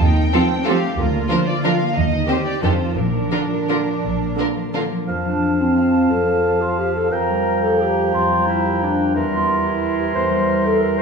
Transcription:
0.00 0.26 D#2 medium
0.00 1.00 D#3 soft
0.00 0.99 F3 soft
0.00 0.49 A3 soft
0.00 0.16 D#4 soft
0.00 0.33 D#4 soft
0.00 0.32 F4 soft
0.00 0.99 C5 soft
0.00 0.67 G5 medium
0.18 0.66 D#4 soft
0.33 0.42 F3 soft
0.33 0.66 C4 medium
0.33 0.42 C4 soft
0.33 0.41 F4 soft
0.33 1.30 F4 soft
0.33 0.41 A4 soft
0.50 0.82 A3 soft
0.66 0.76 F3 soft
0.66 0.76 C4 soft
0.66 1.00 D#4 soft
0.66 0.74 F4 soft
0.66 0.98 G4 medium
0.66 0.74 A4 soft
0.66 0.83 F5 medium
0.84 1.00 A3 soft
0.98 1.23 D2 medium
0.98 1.97 D3 soft
0.98 1.95 F4 soft
0.98 1.27 A#4 medium
1.14 1.46 A#3 soft
1.30 1.39 F3 soft
1.30 1.38 D4 soft
1.30 1.38 F4 soft
1.30 1.97 F4 soft
1.30 1.38 A#4 soft
1.30 1.47 C5 medium
1.47 1.80 A#3 soft
1.47 1.64 D5 medium
1.64 1.72 F3 soft
1.64 1.72 D4 soft
1.64 1.97 D4 soft
1.64 1.72 F4 soft
1.64 1.72 A#4 soft
1.64 1.95 F5 medium
1.81 1.97 A#3 soft
1.95 2.21 D#2 soft
1.95 2.64 D#3 soft
1.95 2.27 D#4 soft
1.95 2.44 D#5 medium
2.12 2.43 D#4 soft
2.28 2.36 D#3 soft
2.28 2.36 C4 soft
2.28 2.61 G4 soft
2.28 2.37 G4 soft
2.28 2.98 C5 soft
2.28 2.37 C5 soft
2.45 2.79 D#4 soft
2.45 2.62 D5 soft
2.62 2.89 F2 soft
2.62 2.70 D#3 soft
2.62 3.13 F3 soft
2.62 2.70 D4 soft
2.62 2.96 F4 soft
2.62 2.72 G4 soft
2.62 2.72 A4 soft
2.62 2.96 C5 soft
2.79 2.98 D#4 soft
2.79 2.98 A4 soft
2.95 3.23 A#1 soft
2.95 4.02 A#2 soft
2.95 4.92 D4 soft
2.95 4.91 A#4 soft
3.14 3.50 F3 soft
3.32 3.40 D3 soft
3.32 3.40 D4 soft
3.32 4.37 D4 soft
3.32 3.40 F4 soft
3.32 3.40 A#4 soft
3.51 3.85 F3 soft
3.69 3.77 D3 soft
3.69 4.19 A#3 soft
3.69 3.77 D4 soft
3.69 3.78 F4 soft
3.69 3.77 A#4 soft
3.86 4.55 F3 soft
4.03 4.30 A#1 soft
4.03 5.09 A#2 soft
4.20 4.72 A#3 soft
4.37 4.45 D3 soft
4.37 4.46 D4 soft
4.37 5.09 D4 soft
4.37 4.47 F4 soft
4.37 4.47 A#4 soft
4.56 4.90 F3 soft
4.73 4.81 D3 soft
4.73 5.09 A#3 soft
4.73 4.82 D4 soft
4.73 4.82 F4 soft
4.73 4.82 A#4 soft
4.92 5.24 F3 soft
5.07 6.09 F2 soft
5.07 7.08 F3 soft
5.07 7.14 F5 soft
5.07 7.09 A5 soft
5.25 6.26 F3 soft
5.25 5.62 D4 soft
5.42 6.42 A4 soft
5.60 6.11 C4 soft
5.60 5.93 F4 soft
5.78 6.78 F5 soft
5.94 6.60 F4 soft
6.10 7.12 F2 soft
6.10 6.62 A4 medium
6.27 9.17 F3 soft
6.44 7.14 A4 soft
6.61 6.80 F4 soft
6.61 6.96 F4 soft
6.78 6.95 G4 soft
6.78 9.17 F5 soft
6.95 9.17 F4 soft
6.95 7.10 A4 soft
7.11 8.13 F2 soft
7.11 9.11 F3 soft
7.11 7.64 A#4 medium
7.11 9.15 G5 soft
7.11 9.12 A#5 soft
7.29 8.30 G3 soft
7.46 8.47 A#4 soft
7.62 7.97 G4 soft
7.62 7.82 A4 soft
7.81 8.13 G4 soft
7.81 8.82 D5 soft
7.98 8.64 G4 soft
8.14 9.17 F2 soft
8.14 8.46 F4 medium
8.31 9.30 G3 soft
8.47 8.84 E4 soft
8.47 9.47 A#4 soft
8.65 8.99 G4 soft
8.82 9.16 D4 soft
8.82 9.17 D5 soft
9.00 9.65 G4 soft
9.15 10.14 E2 soft
9.15 11.01 E3 soft
9.15 11.01 A#4 soft
9.15 11.01 C6 soft
9.30 10.29 G3 soft
9.30 9.67 F4 soft
9.48 10.47 A#4 soft
9.66 10.14 E4 soft
9.66 9.98 G4 soft
9.83 10.81 C5 soft
9.99 10.64 G4 soft
10.15 11.01 E2 soft
10.15 10.64 C5 medium
10.30 11.01 G3 soft
10.48 11.01 A#4 soft
10.65 10.97 G4 soft
10.65 10.83 A4 medium
10.81 10.97 A#4 medium
10.81 11.01 C5 soft
10.98 11.01 C5 soft

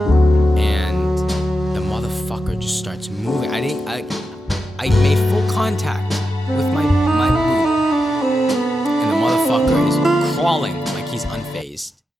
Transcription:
0.00 0.11 G#3 medium
0.00 0.10 A#3 soft
0.00 0.13 G4 soft
0.05 2.44 D2 medium
0.05 4.88 D3 soft
0.05 4.84 F#3 soft
0.05 3.24 A3 soft
0.05 brush sweep soft
0.09 3.67 F#3 medium
0.09 3.24 C4 soft
0.09 3.27 F#4 soft
1.28 brush sweep soft
1.28 snare soft
1.28 hi-hat pedal soft
2.47 4.45 A2 medium
2.47 brush sweep soft
3.26 4.88 A3 soft
3.26 4.89 C4 soft
3.26 4.89 D4 soft
3.26 4.90 F#4 soft
3.68 hi-hat pedal soft
4.10 snare soft
4.48 4.86 F#2 soft
4.48 snare soft
4.86 6.85 G2 medium
4.86 9.64 F#3 soft
4.86 9.62 F#5 medium
4.86 9.62 A5 medium
4.86 11.62 B5 medium
4.86 kick medium
4.90 9.66 A3 soft
4.90 11.62 A4 medium
4.90 9.68 B4 soft
4.90 brush sweep soft
4.90 crash medium
4.97 9.70 F#4 soft
6.10 brush sweep soft
6.10 snare soft
6.10 hi-hat pedal soft
6.48 6.77 C4 medium
6.75 7.08 D4 medium
6.89 7.27 F#2 medium
7.07 7.37 D#4 medium
7.29 9.62 B2 medium
7.29 brush sweep soft
7.36 7.67 E4 medium
7.65 7.93 D#4 medium
7.92 8.24 D4 medium
8.22 8.55 C4 medium
8.49 brush sweep soft
8.49 snare soft
8.49 hi-hat pedal medium
8.53 8.86 B3 medium
8.85 9.13 D4 medium
9.12 9.47 E4 medium
9.28 snare soft
9.46 9.77 C4 medium
9.62 11.62 D3 soft
9.62 11.62 F3 soft
9.62 11.62 D5 medium
9.62 11.62 F5 medium
9.66 11.20 B2 medium
9.66 11.62 A3 soft
9.66 11.62 B3 soft
9.66 brush sweep soft
9.66 snare soft
9.72 10.04 D4 medium
9.72 11.62 F4 soft
10.05 10.29 F4 medium
10.86 brush sweep soft
10.86 snare soft
10.86 hi-hat pedal medium
11.24 11.61 D3 medium

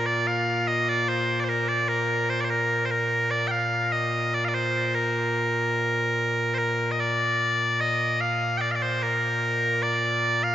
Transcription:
0.00 10.54 A#2 medium
0.06 0.27 D5 medium
0.27 0.68 F5 medium
0.68 0.89 D#5 medium
0.89 1.09 D5 loud
1.09 1.40 C5 medium
1.40 1.44 D5 medium
1.44 1.49 C5 medium
1.49 1.69 A#4 medium
1.69 1.88 D5 medium
1.88 2.30 A#4 medium
2.30 2.41 C5 medium
2.41 2.50 C5 medium
2.41 2.45 D5 medium
2.50 2.85 A#4 medium
2.85 2.91 C5 medium
2.91 3.31 A#4 medium
3.31 3.48 D5 medium
3.48 3.92 F5 medium
3.48 3.51 G5 medium
3.92 4.34 D#5 medium
4.34 4.45 D5 medium
4.45 4.54 D5 medium
4.45 4.48 F5 medium
4.54 4.95 C5 medium
4.95 6.54 A#4 medium
6.54 6.91 A#4 medium
6.54 6.58 C5 medium
6.91 7.00 D#5 medium
7.00 7.80 D5 loud
7.80 8.21 D#5 loud
8.21 8.58 F5 loud
8.58 8.71 D5 loud
8.58 8.61 G5 loud
8.71 8.75 F5 medium
8.75 8.82 D5 medium
8.82 9.02 C5 medium
9.02 9.83 A#4 medium
9.83 10.43 D5 loud
10.43 10.54 F5 loud

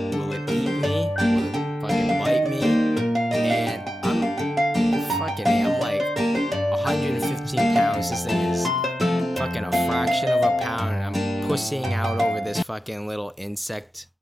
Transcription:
0.00 0.10 G3 medium
0.00 0.11 A#3 medium
0.00 0.11 D4 medium
0.00 0.11 G4 medium
0.00 0.44 G5 medium
0.12 0.80 D3 medium
0.31 0.47 C5 medium
0.47 0.66 G3 medium
0.47 0.66 A#3 medium
0.47 0.67 D4 medium
0.47 0.65 G4 loud
0.47 0.66 A#4 medium
0.66 0.83 D4 medium
0.66 0.82 G4 medium
0.66 0.82 C5 medium
0.83 1.51 G2 medium
0.83 1.20 D5 medium
1.18 1.37 G3 medium
1.18 1.38 A#3 medium
1.18 1.38 D4 medium
1.18 1.37 G4 medium
1.18 1.52 G5 medium
1.38 1.55 D4 soft
1.38 1.54 G4 medium
1.54 2.22 D3 medium
1.54 1.89 G5 medium
1.89 2.08 G3 medium
1.89 2.09 A#3 medium
1.89 2.09 D4 loud
1.89 2.08 G4 medium
1.89 2.07 F5 medium
2.09 2.26 D4 medium
2.09 2.25 G4 medium
2.09 2.24 F5 medium
2.25 2.93 D#3 medium
2.25 2.45 D#5 medium
2.45 2.62 D5 medium
2.61 2.95 G3 medium
2.61 2.95 A#3 medium
2.61 2.95 D#4 medium
2.61 2.96 G4 loud
2.61 2.98 C5 medium
2.96 3.65 A#2 medium
2.96 3.14 A#4 medium
3.15 3.31 F5 medium
3.31 3.51 G3 medium
3.31 3.51 A#3 medium
3.31 3.51 D#4 medium
3.31 3.50 G4 loud
3.31 3.49 D#5 medium
3.50 3.68 D#4 medium
3.50 3.67 G4 medium
3.50 3.66 F5 medium
3.67 4.36 G2 medium
3.67 3.85 G5 loud
3.87 4.02 G5 medium
4.03 4.22 G3 medium
4.03 4.22 A#3 loud
4.03 4.22 D4 medium
4.03 4.21 G4 loud
4.03 4.23 G5 medium
4.22 4.39 D4 soft
4.22 4.38 G4 medium
4.22 4.39 F5 medium
4.37 5.07 D3 medium
4.37 4.56 G5 loud
4.57 4.92 F5 loud
4.74 4.93 G3 medium
4.74 4.93 A#3 medium
4.74 4.93 D4 medium
4.74 4.92 G4 medium
4.93 5.10 D4 medium
4.93 5.09 G4 medium
4.93 5.08 G5 medium
5.10 5.78 G2 medium
5.10 5.30 A#5 loud
5.28 5.45 G5 medium
5.45 5.64 G3 medium
5.45 5.64 A#3 medium
5.45 5.64 D4 medium
5.45 5.62 G4 loud
5.45 5.64 F5 loud
5.64 5.81 D4 soft
5.64 5.80 G4 medium
5.64 5.81 D#5 medium
5.81 6.49 D3 medium
5.81 5.99 D5 medium
6.00 6.15 C5 loud
6.16 6.35 G3 medium
6.16 6.35 A#3 medium
6.16 6.35 D4 medium
6.16 6.34 G4 loud
6.16 6.34 A#4 medium
6.35 6.52 D4 medium
6.35 6.51 G4 medium
6.35 6.50 C5 medium
6.52 7.20 G2 medium
6.52 6.85 D5 loud
6.87 7.21 G3 medium
6.87 7.21 A#3 loud
6.87 7.22 D4 loud
6.87 7.22 G4 medium
6.87 7.20 G5 medium
7.22 7.91 D3 medium
7.22 7.56 G5 medium
7.57 7.76 G3 medium
7.57 7.77 A#3 medium
7.57 7.77 D4 medium
7.57 7.76 G4 medium
7.57 7.75 F5 loud
7.76 7.94 D4 medium
7.76 7.93 G4 medium
7.76 8.12 F5 loud
7.94 8.62 F2 medium
8.12 8.28 G5 medium
8.29 8.63 F3 medium
8.29 8.63 A3 medium
8.29 8.64 C4 medium
8.29 8.64 F4 medium
8.29 8.62 A5 medium
8.65 9.33 C3 medium
8.65 8.85 C6 loud
8.84 9.01 C5 loud
9.00 9.18 F3 medium
9.00 9.19 A3 medium
9.00 9.19 C4 medium
9.00 9.18 F4 loud
9.00 9.34 A4 medium
9.19 9.36 C4 medium
9.19 9.35 F4 medium
9.36 10.04 F2 medium
9.36 9.73 C5 medium
9.72 10.06 F3 medium
9.72 10.06 A3 loud
9.72 10.06 C4 medium
9.72 10.06 F4 medium
9.72 9.90 F5 loud
9.91 10.06 F5 medium
10.07 10.75 C3 loud
10.07 10.26 F5 loud
10.27 10.43 D#5 medium
10.42 10.76 F2 medium
10.42 10.62 F5 loud
10.61 11.82 G5 medium
10.78 11.46 G2 medium
11.14 11.48 G3 medium
11.14 11.48 A#3 medium
11.14 11.48 D4 loud
11.14 11.48 G4 medium
11.50 11.83 A2 medium
11.84 12.19 G2 medium
11.84 12.03 G5 loud
12.04 12.21 G5 loud
12.19 12.62 F2 medium
12.19 12.62 F5 loud
12.55 12.62 F3 medium
12.55 12.62 A3 medium
12.55 12.62 C4 loud
12.55 12.62 F4 loud

